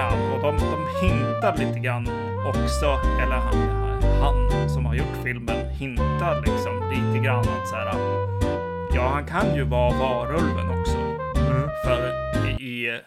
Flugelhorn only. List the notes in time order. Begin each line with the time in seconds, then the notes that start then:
Already playing: C5
0.13 A#4
0.45 A4
0.62 C5
0.94 C#5
1.11 D5
1.42 F5
2.07 A#4
2.38 C5
2.54 D5
2.87 C5
3.52 G4
4.02 B4
6.00 C5
6.32 D5
6.48 B4
6.80 A4
7.30 B4
7.46 C5
7.79 D5
7.95 B4
8.27 B4
9.90 C5
10.22 D5
10.37 C5
10.70 A#4
11.19 C5
11.35 D5
11.68 D#5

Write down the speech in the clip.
han? Och de, de hintar lite grann också, eller ha- han som har gjort filmen hintar liksom lite grann att så här. Ja, han kan ju vara varulven också. Mm. För i,